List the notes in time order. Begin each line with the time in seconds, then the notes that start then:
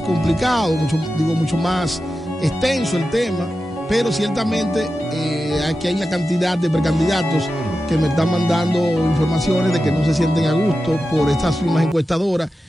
Already playing: F#4 G#4
0.02 A2 C#4 E5
0.52 E2 E4 G#5
0.78 C#4
1.02 A2 F#4 F#5
1.52 E2 C#4 E5
1.77 F#4
2.02 C#4
2.26 F#2 C#4 C#5
2.51 F#5
2.76 C#3 E4 E5
3.01 C#4 D5
3.26 F#2 F#4 C#5
3.51 B4
3.76 C#3 C#4 C#5
4.01 F#4
4.26 C#4
4.50 E2 D4 D5
5.00 B2 F#4 F#5
5.24 E4 E5
5.49 E2 G#4 D5
5.76 F#5
6.00 E5
6.50 D5
6.73 D2 C#4 C#5
6.98 F#4 E5
7.23 C#3 C#4 A5
7.48 E4 D5
7.72 D2
7.97 C#4 G#5
8.21 A2 F#4 F#5
8.47 C#4
8.71 E5
8.95 D2 B3 D5
9.21 F#4 F#5
9.45 B2 D4
9.70 F#4 E5
9.95 D2
10.19 D4 E5 B5
10.44 B2 F#4
10.69 C#4
10.92 G#5
11.16 D2 C#4 F#5
11.42 F#4
11.67 C#3 C#4 A5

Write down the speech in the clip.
complicado, mucho, digo, mucho más extenso el tema, pero ciertamente eh, aquí hay una cantidad de precandidatos que me están mandando informaciones de que no se sienten a gusto por estas firmas encuestadoras